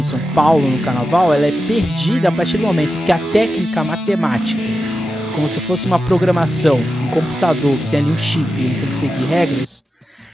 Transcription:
0.00 1.08 D3 medium
0.08 1.33 F#3 medium
0.33 1.58 A3 medium
0.59 1.08 F#4 medium
0.84 1.33 D4 medium
1.09 1.84 F#4 medium
1.34 1.84 D4 medium
1.59 1.83 F#3 medium
1.84 2.08 E3 medium
2.09 3.34 E3 medium
2.34 3.62 B3 medium
2.59 3.07 G#4 medium
2.83 3.32 E4 medium
3.08 3.58 G#4 medium
3.33 3.58 E4 medium
3.59 3.83 A3 medium
3.84 4.07 A3 medium
4.08 5.33 A3 medium
4.33 5.58 B3 medium
4.58 5.06 A4 medium
4.82 5.32 E4 medium
5.07 5.83 A4 medium
5.33 5.83 E4 medium
5.58 5.83 A3 medium
5.83 7.08 B2 medium
6.08 7.33 D#3 medium
6.33 7.58 F#3 medium
6.58 7.07 F#4 medium
6.83 7.33 B3 medium
7.08 7.83 F#4 medium
7.34 7.83 B3 medium
7.59 7.83 D#3 medium
7.83 9.08 A2 medium
8.08 9.33 E3 medium
8.33 9.58 G3 medium
8.58 9.07 E4 medium
8.84 9.33 C#4 medium
9.08 9.65 E4 medium
9.34 9.65 C#4 medium
9.59 9.65 E3 medium

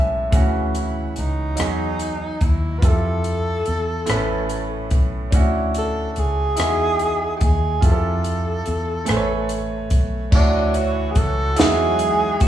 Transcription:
0.00 0.29 B1 medium
0.00 0.31 A2 medium
0.00 0.32 G#3 medium
0.00 0.30 C#4 medium
0.00 0.34 B4 medium
0.00 0.30 E5 medium
0.00 0.35 G#5 medium
0.00 0.34 A5 medium
0.31 1.12 D2 medium
0.31 1.57 C#3 medium
0.31 1.58 E3 medium
0.31 1.57 C#4 soft
0.31 kick loud
0.31 closed hi-hat medium
0.35 1.57 F#4 medium
0.75 1.21 E4 medium
0.75 closed hi-hat soft
1.16 1.55 C#2 medium
1.16 2.46 D#4 medium
1.16 closed hi-hat soft
1.55 2.81 F#3 medium
1.55 2.83 F#4 medium
1.55 2.82 D#5 medium
1.55 closed hi-hat medium
1.59 2.38 E2 medium
1.59 2.83 G#4 medium
1.59 cross-stick medium
1.99 closed hi-hat soft
2.41 2.79 D#2 medium
2.41 2.80 E4 medium
2.41 kick medium
2.41 closed hi-hat soft
2.79 4.07 E4 soft
2.79 4.06 F4 soft
2.79 2.88 B4 medium
2.79 kick loud
2.79 closed hi-hat medium
2.83 3.62 F2 medium
2.83 4.08 G4 soft
2.83 4.09 A4 medium
2.83 4.93 A4 loud
3.24 closed hi-hat soft
3.66 4.04 E2 medium
3.66 closed hi-hat soft
4.06 4.88 A1 medium
4.06 5.32 A2 medium
4.06 5.32 A3 medium
4.06 5.31 C#4 medium
4.06 cross-stick loud
4.06 closed hi-hat medium
4.10 5.34 B4 medium
4.49 closed hi-hat soft
4.90 5.29 B1 medium
4.90 kick medium
4.90 closed hi-hat soft
5.31 6.12 D2 medium
5.31 6.57 C#4 medium
5.31 6.57 D4 medium
5.31 6.54 E4 medium
5.31 kick loud
5.31 closed hi-hat medium
5.35 6.57 F#4 medium
5.74 6.12 A4 medium
5.74 closed hi-hat soft
6.12 6.21 A4 medium
6.12 closed hi-hat soft
6.17 6.54 C#2 medium
6.17 7.36 G#4 loud
6.56 7.38 E2 medium
6.56 7.82 D#4 medium
6.56 7.81 E4 medium
6.56 7.83 F#4 soft
6.56 cross-stick loud
6.56 closed hi-hat medium
6.60 7.84 G#4 medium
6.99 closed hi-hat soft
7.37 7.45 G4 medium
7.41 7.79 D#2 medium
7.41 7.87 G#4 medium
7.41 kick medium
7.41 closed hi-hat soft
7.81 8.62 F2 loud
7.81 9.07 E4 soft
7.81 9.07 F4 medium
7.81 9.08 G4 soft
7.81 kick medium
7.81 closed hi-hat medium
7.85 7.90 G#4 soft
7.85 9.92 A4 medium
7.92 9.12 A4 medium
8.24 closed hi-hat soft
8.66 9.04 E2 medium
8.66 closed hi-hat soft
9.05 9.88 A1 medium
9.05 10.31 A3 medium
9.05 10.33 B4 medium
9.05 10.32 G#5 medium
9.05 cross-stick medium
9.05 closed hi-hat medium
9.10 9.15 C5 medium
9.16 10.31 C#5 medium
9.49 closed hi-hat soft
9.90 10.29 B1 medium
9.90 kick medium
9.90 closed hi-hat soft
10.31 11.12 D2 medium
10.31 11.56 E3 medium
10.31 11.57 D4 medium
10.31 11.55 E4 soft
10.31 12.47 F#4 medium
10.31 11.56 C#5 medium
10.31 11.57 C#5 soft
10.31 kick loud
10.31 crash medium
10.35 10.78 D4 loud
10.35 11.57 F#4 medium
10.74 11.13 F#4 medium
10.74 closed hi-hat medium
11.11 11.19 G#4 medium
11.11 closed hi-hat soft
11.16 11.54 C#2 medium
11.16 11.60 A4 loud
11.16 kick medium
11.56 12.38 E2 loud
11.56 12.47 F#3 medium
11.56 12.47 G#3 medium
11.56 12.47 D#4 medium
11.56 12.47 E4 medium
11.56 12.47 F#4 medium
11.56 12.43 G#4 loud
11.56 snare loud
11.56 closed hi-hat medium
11.60 12.47 G#4 medium
11.99 closed hi-hat medium
12.40 12.47 D#2 medium
12.40 12.47 F#4 medium
12.40 kick medium
12.40 closed hi-hat soft

